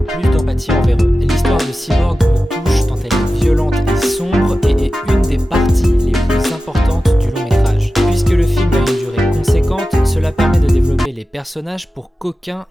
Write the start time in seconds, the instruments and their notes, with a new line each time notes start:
0.08 synth stab D#4 F4
0.23 analog synth bass F1, synth stab G#3 C4 D#4 F4, marimba G4, kick
0.39 closed hi-hat
0.69 analog synth bass F1, synth stab G#3 C4 D#4 F4, marimba F4
0.84 kick
0.99 marimba F4, kick, closed hi-hat
1.29 synth stab D#4 F4, snare
1.44 synth stab G#3 C4 D#4 F4, marimba G#4, cross-stick
1.60 cross-stick, snare, closed hi-hat
1.90 analog synth bass F1, synth stab G#3 C4 D#4 F4, kick
2.21 analog synth bass G1, marimba A#4, kick, closed hi-hat, shaker
2.36 shaker
2.50 synth stab D4 F4, shaker
2.66 analog synth bass G#1, synth stab G3 A#3 D4 F4, marimba G4, kick, shaker
2.81 closed hi-hat, shaker
2.96 shaker
3.11 analog synth bass G1, synth stab G3 A#3 D4 F4, marimba F4, cross-stick, snare, shaker
3.27 shaker
3.42 marimba F4, kick, closed hi-hat, shaker
3.57 shaker
3.72 synth stab D4 F4
3.87 synth stab G3 A#3 D4 F4, marimba G4, shaker
4.02 marimba G4, cross-stick, snare, closed hi-hat, shaker
4.18 shaker
4.32 analog synth bass G1, synth stab G3 A#3 D4 F4, marimba F4
4.48 shaker
4.63 analog synth bass F1, marimba G#4, kick, closed hi-hat, shaker
4.78 shaker
4.93 synth stab D#4 F4, shaker
5.08 analog synth bass F1, synth stab G#3 C4 D#4 F4, marimba G4, kick, shaker
5.24 closed hi-hat, shaker
5.39 shaker
5.53 analog synth bass F1, synth stab G#3 C4 D#4 G#4, marimba F4, shaker
5.69 kick, shaker
5.84 marimba F4, kick, closed hi-hat, shaker
6.00 shaker
6.14 synth stab D#4 F4, snare
6.29 synth stab G#3 C4 D#4 F4, marimba G#4, shaker
6.45 cross-stick, snare, closed hi-hat, shaker
6.60 shaker
6.75 analog synth bass F1, synth stab G#3 C4 D#4 F4, kick
6.90 shaker
7.05 analog synth bass G1, marimba A#4, kick, closed hi-hat, shaker
7.21 shaker
7.35 synth stab D4 F4, shaker
7.51 analog synth bass G#1, synth stab G3 A#3 D4 F4, marimba G4, kick, shaker
7.66 closed hi-hat, shaker
7.81 shaker
7.96 analog synth bass G1, synth stab G3 A#3 D4 F4, marimba F4, cross-stick, snare, shaker
8.11 shaker
8.26 marimba F4, kick, closed hi-hat, shaker
8.42 shaker
8.57 synth stab D4 F4
8.72 synth stab G3 A#3 D4 F4, marimba G4, shaker
8.87 marimba G4, cross-stick, snare, closed hi-hat, shaker
9.03 shaker
9.17 analog synth bass G1, synth stab G3 A#3 D4 G4, marimba F4
9.33 shaker
9.48 analog synth bass F1, marimba G#4, kick, closed hi-hat, shaker
9.63 shaker
9.78 synth stab D#4 F4, shaker
9.93 analog synth bass F1, synth stab G#3 C4 D#4 G4, marimba G4, kick, shaker
10.08 closed hi-hat, shaker
10.24 shaker
10.38 analog synth bass F1, synth stab G#3 C4 D#4 F4, marimba F4, shaker
10.54 kick, shaker
10.69 marimba F4, kick, closed hi-hat, shaker
10.84 shaker
10.99 synth stab D#4 F4, snare